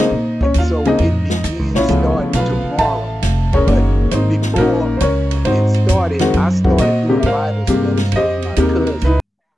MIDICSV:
0, 0, Header, 1, 5, 480
1, 0, Start_track
1, 0, Tempo, 445765
1, 120, Time_signature, 4, 2, 24, 8
1, 9908, End_track
2, 0, Start_track
2, 0, Title_t, "Grand piano"
2, 0, Program_c, 0, 0
2, 0, Note_on_c, 0, 63, 54
2, 0, Note_on_c, 0, 72, 55
2, 0, Note_on_c, 0, 75, 85
2, 424, Note_off_c, 0, 75, 0
2, 426, Note_off_c, 0, 63, 0
2, 427, Note_off_c, 0, 72, 0
2, 459, Note_on_c, 0, 73, 73
2, 469, Note_on_c, 0, 61, 59
2, 601, Note_off_c, 0, 61, 0
2, 609, Note_off_c, 0, 73, 0
2, 627, Note_on_c, 0, 77, 80
2, 644, Note_on_c, 0, 65, 67
2, 917, Note_off_c, 0, 77, 0
2, 923, Note_on_c, 0, 49, 76
2, 926, Note_off_c, 0, 65, 0
2, 927, Note_on_c, 0, 58, 68
2, 933, Note_on_c, 0, 60, 66
2, 934, Note_on_c, 0, 68, 84
2, 940, Note_on_c, 0, 75, 93
2, 951, Note_on_c, 0, 63, 65
2, 1062, Note_off_c, 0, 49, 0
2, 1064, Note_off_c, 0, 58, 0
2, 1067, Note_off_c, 0, 60, 0
2, 1067, Note_off_c, 0, 68, 0
2, 1848, Note_off_c, 0, 75, 0
2, 1853, Note_off_c, 0, 63, 0
2, 1894, Note_on_c, 0, 73, 80
2, 1911, Note_on_c, 0, 65, 60
2, 1912, Note_on_c, 0, 61, 59
2, 1915, Note_on_c, 0, 64, 63
2, 2035, Note_on_c, 0, 49, 57
2, 2040, Note_on_c, 0, 57, 47
2, 2040, Note_on_c, 0, 59, 52
2, 2044, Note_on_c, 0, 53, 53
2, 2487, Note_off_c, 0, 61, 0
2, 2487, Note_off_c, 0, 65, 0
2, 2489, Note_off_c, 0, 64, 0
2, 2531, Note_on_c, 0, 77, 85
2, 2540, Note_off_c, 0, 73, 0
2, 2546, Note_on_c, 0, 71, 61
2, 2547, Note_on_c, 0, 65, 64
2, 2970, Note_off_c, 0, 77, 0
2, 2978, Note_off_c, 0, 71, 0
2, 2979, Note_off_c, 0, 65, 0
2, 3002, Note_on_c, 0, 81, 99
2, 3021, Note_on_c, 0, 76, 74
2, 3024, Note_on_c, 0, 69, 67
2, 3024, Note_on_c, 0, 77, 74
2, 3382, Note_off_c, 0, 49, 0
2, 3385, Note_off_c, 0, 57, 0
2, 3385, Note_off_c, 0, 59, 0
2, 3387, Note_off_c, 0, 53, 0
2, 3762, Note_off_c, 0, 81, 0
2, 3771, Note_off_c, 0, 76, 0
2, 3773, Note_off_c, 0, 69, 0
2, 3773, Note_off_c, 0, 77, 0
2, 3812, Note_on_c, 0, 73, 86
2, 3824, Note_on_c, 0, 68, 57
2, 3830, Note_on_c, 0, 70, 59
2, 3837, Note_on_c, 0, 61, 58
2, 3948, Note_on_c, 0, 51, 58
2, 3952, Note_on_c, 0, 56, 51
2, 3957, Note_on_c, 0, 58, 50
2, 3957, Note_on_c, 0, 66, 55
2, 4403, Note_off_c, 0, 68, 0
2, 4406, Note_off_c, 0, 70, 0
2, 4410, Note_off_c, 0, 61, 0
2, 4433, Note_on_c, 0, 72, 75
2, 4456, Note_on_c, 0, 63, 55
2, 4457, Note_on_c, 0, 60, 55
2, 4459, Note_off_c, 0, 73, 0
2, 4848, Note_off_c, 0, 60, 0
2, 4848, Note_off_c, 0, 63, 0
2, 4879, Note_off_c, 0, 72, 0
2, 4884, Note_on_c, 0, 69, 66
2, 4924, Note_off_c, 0, 69, 0
2, 4932, Note_off_c, 0, 58, 0
2, 4932, Note_on_c, 0, 70, 89
2, 4948, Note_on_c, 0, 58, 64
2, 4953, Note_on_c, 0, 61, 64
2, 4957, Note_on_c, 0, 63, 64
2, 5300, Note_off_c, 0, 51, 0
2, 5302, Note_off_c, 0, 56, 0
2, 5304, Note_off_c, 0, 66, 0
2, 5335, Note_off_c, 0, 58, 0
2, 5337, Note_off_c, 0, 61, 0
2, 5340, Note_off_c, 0, 63, 0
2, 5353, Note_on_c, 0, 72, 54
2, 5368, Note_off_c, 0, 70, 0
2, 5396, Note_on_c, 0, 73, 85
2, 5398, Note_off_c, 0, 72, 0
2, 5415, Note_on_c, 0, 61, 57
2, 5416, Note_on_c, 0, 70, 59
2, 5843, Note_off_c, 0, 73, 0
2, 5853, Note_off_c, 0, 61, 0
2, 5853, Note_off_c, 0, 70, 0
2, 5868, Note_on_c, 0, 72, 84
2, 5891, Note_on_c, 0, 63, 52
2, 5893, Note_on_c, 0, 60, 55
2, 5894, Note_on_c, 0, 66, 57
2, 6664, Note_off_c, 0, 60, 0
2, 6669, Note_off_c, 0, 66, 0
2, 6676, Note_on_c, 0, 51, 78
2, 6678, Note_on_c, 0, 56, 74
2, 6681, Note_on_c, 0, 60, 71
2, 6686, Note_on_c, 0, 66, 86
2, 6818, Note_off_c, 0, 51, 0
2, 6819, Note_off_c, 0, 56, 0
2, 6820, Note_off_c, 0, 60, 0
2, 6823, Note_off_c, 0, 66, 0
2, 7147, Note_on_c, 0, 56, 61
2, 7153, Note_on_c, 0, 51, 65
2, 7154, Note_on_c, 0, 66, 71
2, 7157, Note_on_c, 0, 60, 59
2, 7270, Note_off_c, 0, 72, 0
2, 7281, Note_off_c, 0, 63, 0
2, 7293, Note_off_c, 0, 56, 0
2, 7296, Note_off_c, 0, 51, 0
2, 7297, Note_off_c, 0, 66, 0
2, 7298, Note_off_c, 0, 60, 0
2, 7334, Note_on_c, 0, 66, 58
2, 7338, Note_on_c, 0, 72, 60
2, 7340, Note_on_c, 0, 75, 84
2, 7632, Note_on_c, 0, 48, 69
2, 7632, Note_on_c, 0, 58, 61
2, 7634, Note_on_c, 0, 56, 65
2, 7639, Note_on_c, 0, 67, 76
2, 7731, Note_off_c, 0, 75, 0
2, 7747, Note_on_c, 0, 76, 73
2, 7773, Note_off_c, 0, 66, 0
2, 7775, Note_off_c, 0, 72, 0
2, 7776, Note_off_c, 0, 48, 0
2, 7776, Note_off_c, 0, 58, 0
2, 7777, Note_off_c, 0, 56, 0
2, 7780, Note_off_c, 0, 67, 0
2, 7796, Note_off_c, 0, 76, 0
2, 7817, Note_on_c, 0, 72, 67
2, 7818, Note_on_c, 0, 77, 94
2, 7820, Note_on_c, 0, 70, 73
2, 8271, Note_on_c, 0, 48, 62
2, 8271, Note_on_c, 0, 56, 59
2, 8275, Note_on_c, 0, 58, 53
2, 8280, Note_on_c, 0, 67, 68
2, 8569, Note_off_c, 0, 48, 0
2, 8569, Note_off_c, 0, 56, 0
2, 8571, Note_off_c, 0, 58, 0
2, 8573, Note_off_c, 0, 67, 0
2, 8725, Note_off_c, 0, 72, 0
2, 8727, Note_off_c, 0, 70, 0
2, 8784, Note_on_c, 0, 75, 94
2, 8794, Note_on_c, 0, 72, 59
2, 8796, Note_on_c, 0, 67, 65
2, 8797, Note_off_c, 0, 77, 0
2, 9218, Note_off_c, 0, 75, 0
2, 9223, Note_off_c, 0, 67, 0
2, 9227, Note_on_c, 0, 56, 51
2, 9232, Note_on_c, 0, 48, 63
2, 9234, Note_on_c, 0, 58, 52
2, 9239, Note_on_c, 0, 67, 67
2, 9263, Note_on_c, 0, 70, 75
2, 9275, Note_on_c, 0, 63, 57
2, 9527, Note_off_c, 0, 56, 0
2, 9529, Note_off_c, 0, 48, 0
2, 9531, Note_off_c, 0, 58, 0
2, 9533, Note_off_c, 0, 67, 0
2, 9694, Note_off_c, 0, 72, 0
2, 9705, Note_off_c, 0, 63, 0
2, 9739, Note_on_c, 0, 71, 83
2, 9745, Note_off_c, 0, 70, 0
2, 9753, Note_on_c, 0, 64, 58
2, 9758, Note_on_c, 0, 63, 61
2, 9908, Note_off_c, 0, 63, 0
2, 9908, Note_off_c, 0, 64, 0
2, 9908, Note_off_c, 0, 71, 0
2, 9908, End_track
3, 0, Start_track
3, 0, Title_t, "Upright bass"
3, 0, Program_c, 1, 32
3, 120, Note_on_c, 1, 46, 71
3, 584, Note_off_c, 1, 46, 0
3, 594, Note_on_c, 1, 39, 78
3, 1061, Note_off_c, 1, 39, 0
3, 1073, Note_on_c, 1, 41, 75
3, 1540, Note_off_c, 1, 41, 0
3, 1553, Note_on_c, 1, 39, 80
3, 1713, Note_off_c, 1, 39, 0
3, 1713, Note_on_c, 1, 37, 53
3, 1875, Note_off_c, 1, 37, 0
3, 1879, Note_on_c, 1, 34, 60
3, 2027, Note_off_c, 1, 34, 0
3, 2034, Note_on_c, 1, 37, 81
3, 2338, Note_off_c, 1, 37, 0
3, 2512, Note_on_c, 1, 35, 80
3, 2817, Note_off_c, 1, 35, 0
3, 2992, Note_on_c, 1, 33, 78
3, 3459, Note_off_c, 1, 33, 0
3, 3471, Note_on_c, 1, 29, 82
3, 3939, Note_off_c, 1, 29, 0
3, 3954, Note_on_c, 1, 30, 87
3, 4420, Note_off_c, 1, 30, 0
3, 4431, Note_on_c, 1, 32, 86
3, 4899, Note_off_c, 1, 32, 0
3, 4911, Note_on_c, 1, 34, 83
3, 5379, Note_off_c, 1, 34, 0
3, 5395, Note_on_c, 1, 37, 84
3, 5861, Note_off_c, 1, 37, 0
3, 5867, Note_on_c, 1, 44, 85
3, 6337, Note_off_c, 1, 44, 0
3, 6346, Note_on_c, 1, 41, 83
3, 6817, Note_off_c, 1, 41, 0
3, 6827, Note_on_c, 1, 42, 78
3, 7298, Note_off_c, 1, 42, 0
3, 7309, Note_on_c, 1, 46, 77
3, 7779, Note_off_c, 1, 46, 0
3, 7788, Note_on_c, 1, 44, 72
3, 8258, Note_off_c, 1, 44, 0
3, 8266, Note_on_c, 1, 43, 77
3, 8738, Note_off_c, 1, 43, 0
3, 8753, Note_on_c, 1, 41, 76
3, 9221, Note_off_c, 1, 41, 0
3, 9230, Note_on_c, 1, 39, 83
3, 9700, Note_off_c, 1, 39, 0
3, 9714, Note_on_c, 1, 37, 85
3, 9908, Note_off_c, 1, 37, 0
3, 9908, End_track
4, 0, Start_track
4, 0, Title_t, "Muted upright bass strokes"
4, 2355, Note_on_c, 9, 29, 35
4, 2463, Note_off_c, 9, 29, 0
4, 2839, Note_on_c, 9, 29, 40
4, 2947, Note_off_c, 9, 29, 0
4, 9908, End_track
5, 0, Start_track
5, 0, Title_t, "Drums"
5, 439, Note_on_c, 9, 36, 51
5, 547, Note_off_c, 9, 36, 0
5, 584, Note_on_c, 9, 44, 46
5, 584, Note_on_c, 9, 51, 55
5, 593, Note_on_c, 9, 36, 17
5, 691, Note_off_c, 9, 44, 0
5, 691, Note_off_c, 9, 51, 0
5, 701, Note_off_c, 9, 36, 0
5, 918, Note_on_c, 9, 51, 43
5, 1026, Note_off_c, 9, 51, 0
5, 1061, Note_on_c, 9, 51, 52
5, 1072, Note_on_c, 9, 36, 17
5, 1169, Note_off_c, 9, 51, 0
5, 1179, Note_off_c, 9, 36, 0
5, 1398, Note_on_c, 9, 38, 57
5, 1505, Note_off_c, 9, 38, 0
5, 1549, Note_on_c, 9, 44, 51
5, 1549, Note_on_c, 9, 51, 59
5, 1553, Note_on_c, 9, 36, 23
5, 1657, Note_off_c, 9, 44, 0
5, 1657, Note_off_c, 9, 51, 0
5, 1660, Note_off_c, 9, 36, 0
5, 1883, Note_on_c, 9, 38, 50
5, 1990, Note_off_c, 9, 38, 0
5, 2030, Note_on_c, 9, 51, 60
5, 2033, Note_on_c, 9, 36, 22
5, 2137, Note_off_c, 9, 51, 0
5, 2141, Note_off_c, 9, 36, 0
5, 2511, Note_on_c, 9, 44, 58
5, 2511, Note_on_c, 9, 51, 63
5, 2514, Note_on_c, 9, 36, 20
5, 2619, Note_off_c, 9, 44, 0
5, 2619, Note_off_c, 9, 51, 0
5, 2622, Note_off_c, 9, 36, 0
5, 2994, Note_on_c, 9, 36, 21
5, 2999, Note_on_c, 9, 51, 52
5, 3102, Note_off_c, 9, 36, 0
5, 3106, Note_off_c, 9, 51, 0
5, 3473, Note_on_c, 9, 36, 24
5, 3473, Note_on_c, 9, 44, 54
5, 3473, Note_on_c, 9, 51, 67
5, 3477, Note_on_c, 9, 38, 34
5, 3581, Note_off_c, 9, 36, 0
5, 3581, Note_off_c, 9, 44, 0
5, 3581, Note_off_c, 9, 51, 0
5, 3585, Note_off_c, 9, 38, 0
5, 3800, Note_on_c, 9, 36, 51
5, 3801, Note_on_c, 9, 51, 44
5, 3907, Note_off_c, 9, 36, 0
5, 3908, Note_off_c, 9, 51, 0
5, 3953, Note_on_c, 9, 36, 23
5, 3958, Note_on_c, 9, 51, 56
5, 4061, Note_off_c, 9, 36, 0
5, 4066, Note_off_c, 9, 51, 0
5, 4429, Note_on_c, 9, 44, 55
5, 4429, Note_on_c, 9, 51, 58
5, 4432, Note_on_c, 9, 36, 16
5, 4536, Note_off_c, 9, 44, 0
5, 4536, Note_off_c, 9, 51, 0
5, 4539, Note_off_c, 9, 36, 0
5, 4760, Note_on_c, 9, 38, 38
5, 4868, Note_off_c, 9, 38, 0
5, 4910, Note_on_c, 9, 51, 51
5, 4912, Note_on_c, 9, 36, 18
5, 5018, Note_off_c, 9, 51, 0
5, 5019, Note_off_c, 9, 36, 0
5, 5389, Note_on_c, 9, 44, 47
5, 5389, Note_on_c, 9, 51, 66
5, 5391, Note_on_c, 9, 36, 16
5, 5497, Note_off_c, 9, 44, 0
5, 5497, Note_off_c, 9, 51, 0
5, 5499, Note_off_c, 9, 36, 0
5, 5718, Note_on_c, 9, 51, 49
5, 5826, Note_off_c, 9, 51, 0
5, 5868, Note_on_c, 9, 51, 55
5, 5869, Note_on_c, 9, 36, 22
5, 5976, Note_off_c, 9, 51, 0
5, 5977, Note_off_c, 9, 36, 0
5, 6184, Note_on_c, 9, 51, 44
5, 6292, Note_off_c, 9, 51, 0
5, 6339, Note_on_c, 9, 44, 57
5, 6339, Note_on_c, 9, 51, 59
5, 6348, Note_on_c, 9, 36, 20
5, 6447, Note_off_c, 9, 44, 0
5, 6447, Note_off_c, 9, 51, 0
5, 6456, Note_off_c, 9, 36, 0
5, 6668, Note_on_c, 9, 51, 47
5, 6672, Note_on_c, 9, 38, 48
5, 6775, Note_off_c, 9, 51, 0
5, 6780, Note_off_c, 9, 38, 0
5, 6824, Note_on_c, 9, 51, 49
5, 6828, Note_on_c, 9, 36, 18
5, 6931, Note_off_c, 9, 51, 0
5, 6935, Note_off_c, 9, 36, 0
5, 7154, Note_on_c, 9, 36, 55
5, 7262, Note_off_c, 9, 36, 0
5, 7304, Note_on_c, 9, 44, 62
5, 7304, Note_on_c, 9, 51, 66
5, 7308, Note_on_c, 9, 36, 22
5, 7411, Note_off_c, 9, 44, 0
5, 7411, Note_off_c, 9, 51, 0
5, 7416, Note_off_c, 9, 36, 0
5, 7782, Note_on_c, 9, 51, 54
5, 7788, Note_on_c, 9, 36, 23
5, 7890, Note_off_c, 9, 51, 0
5, 7896, Note_off_c, 9, 36, 0
5, 8261, Note_on_c, 9, 44, 50
5, 8261, Note_on_c, 9, 51, 60
5, 8267, Note_on_c, 9, 36, 21
5, 8368, Note_off_c, 9, 44, 0
5, 8368, Note_off_c, 9, 51, 0
5, 8375, Note_off_c, 9, 36, 0
5, 8586, Note_on_c, 9, 51, 42
5, 8590, Note_on_c, 9, 38, 35
5, 8693, Note_off_c, 9, 51, 0
5, 8698, Note_off_c, 9, 38, 0
5, 8741, Note_on_c, 9, 51, 56
5, 8749, Note_on_c, 9, 36, 20
5, 8849, Note_off_c, 9, 51, 0
5, 8857, Note_off_c, 9, 36, 0
5, 9070, Note_on_c, 9, 51, 41
5, 9178, Note_off_c, 9, 51, 0
5, 9222, Note_on_c, 9, 44, 60
5, 9222, Note_on_c, 9, 51, 61
5, 9230, Note_on_c, 9, 36, 22
5, 9330, Note_off_c, 9, 44, 0
5, 9330, Note_off_c, 9, 51, 0
5, 9338, Note_off_c, 9, 36, 0
5, 9548, Note_on_c, 9, 51, 43
5, 9655, Note_off_c, 9, 51, 0
5, 9707, Note_on_c, 9, 51, 49
5, 9713, Note_on_c, 9, 36, 18
5, 9815, Note_off_c, 9, 51, 0
5, 9821, Note_off_c, 9, 36, 0
5, 9908, End_track
0, 0, End_of_file